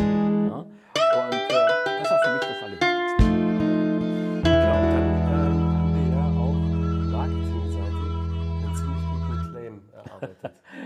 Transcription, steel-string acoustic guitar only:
0.00 0.46 E2 medium
0.00 0.46 E3 medium
0.00 0.47 G#3 medium
0.00 0.47 D4 medium
0.00 0.27 G#4 medium
3.19 3.92 F2 medium
3.19 4.39 F3 medium
3.19 4.40 A3 medium
3.19 3.59 D#4 medium
3.60 4.00 D#4 medium
4.01 4.39 D#4 medium
4.43 9.42 E2 medium
4.53 9.52 E3 medium
4.63 9.62 G#3 medium
4.73 9.72 D4 medium
4.83 9.82 F#4 medium

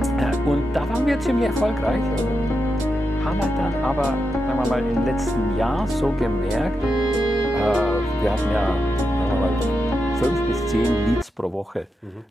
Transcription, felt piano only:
0.01 0.26 C#4 medium
0.32 0.81 F4 medium
0.95 1.19 D#4 medium
1.25 1.49 F4 medium
1.56 1.80 C#4 medium
1.88 2.12 C4 medium
2.19 2.43 A#3 medium
2.50 2.74 C4 medium
2.81 3.29 D#4 medium
3.42 3.66 C#4 medium
3.73 3.97 D#4 medium
4.04 4.28 C4 medium
4.34 4.59 C#4 medium
4.65 4.89 A#3 medium
4.96 5.21 C#4 medium
5.27 5.75 F4 medium
5.89 6.13 D#4 medium
6.20 6.44 F4 medium
6.52 6.76 D#4 medium
6.83 7.07 C4 medium
7.14 7.38 A#3 medium
7.44 7.68 C#4 medium
7.75 8.23 F4 medium
8.37 8.61 D#4 medium
8.68 8.92 F4 medium
8.99 9.23 C#4 medium
9.30 9.54 C4 medium
9.61 9.85 A#3 medium
9.92 10.16 C#4 medium
10.23 10.71 F4 medium
10.85 11.09 D#4 medium
11.16 11.22 F4 medium

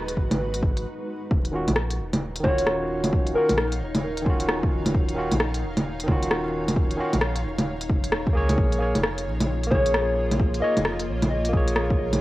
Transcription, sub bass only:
0.00 0.19 D#1 medium
0.17 0.61 G#1 medium
0.63 0.85 G#1 medium
1.31 1.66 D#1 loud
1.68 2.01 A#1 medium
1.99 2.43 D#1 medium
2.44 3.34 D#1 loud
3.50 3.82 A#1 medium
3.81 4.25 D#1 medium
4.26 4.71 D#1 medium
4.72 4.93 D#1 medium
4.94 5.29 D#1 loud
5.32 5.65 A#1 medium
5.63 6.07 D#1 medium
6.08 6.98 D#1 loud
7.13 7.46 A#1 medium
7.44 7.91 D#1 medium
7.90 8.14 F#1 medium
8.13 8.26 D#1 medium
8.35 8.57 C#2 loud
8.58 8.93 A#1 loud
8.96 9.28 F1 medium
9.26 9.71 A#1 medium
9.72 10.61 A#1 loud
10.78 11.10 F1 medium
11.08 11.53 A#1 medium
11.53 11.98 A#1 medium
11.99 12.20 A#1 medium

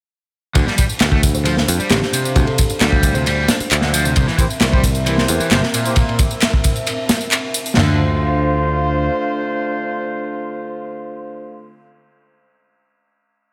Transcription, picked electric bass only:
0.56 0.65 D2 loud
1.01 1.65 D2 medium
1.69 1.78 F2 medium
1.80 muted picked electric bass stroke soft
1.91 2.00 A1 loud
2.36 2.45 D2 loud
2.71 muted picked electric bass stroke soft
2.82 3.45 D2 medium
3.61 muted picked electric bass stroke soft
3.72 4.13 D2 loud
4.17 4.26 C2 loud
4.62 5.26 C2 medium
5.29 5.38 E2 medium
5.41 muted picked electric bass stroke soft
5.51 5.61 G1 loud
7.77 9.08 D2 loud

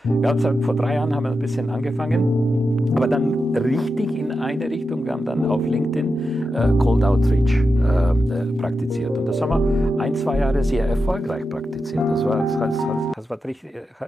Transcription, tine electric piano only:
0.04 1.30 A#2 medium
0.04 1.31 A#3 medium
0.04 1.32 C4 medium
0.09 1.32 D4 medium
0.09 1.33 G4 medium
2.09 2.92 A#2 medium
2.09 2.91 A#3 medium
2.09 2.92 C4 medium
2.14 2.94 D4 medium
2.14 2.95 A4 medium
2.90 4.24 D#3 medium
2.90 4.25 A#3 medium
2.90 4.25 C4 medium
2.95 4.26 F4 medium
2.95 4.27 G4 medium
5.37 6.33 D#3 medium
5.37 6.34 A#3 medium
5.37 6.35 C4 medium
5.41 6.36 F4 medium
5.41 6.36 A4 medium
6.58 7.86 A#2 medium
6.58 7.87 A#3 medium
6.58 7.87 C4 medium
6.62 7.88 D4 medium
6.62 7.88 G4 medium
8.90 9.08 F4 medium
8.90 9.08 A#4 medium
9.09 9.31 G4 soft
9.09 9.31 C5 medium
9.32 9.71 A4 soft
9.32 9.71 D5 medium
9.50 10.83 D#3 medium
9.50 10.83 A#3 medium
9.50 10.84 C4 medium
9.55 10.85 F4 medium
9.55 10.85 G4 medium
11.95 12.91 D#3 medium
11.95 12.92 A#3 medium
11.95 12.93 C4 medium
11.95 12.36 F5 medium
11.99 12.93 F4 medium
11.99 12.94 G4 medium
12.40 12.77 G5 medium
12.79 13.14 A#5 medium

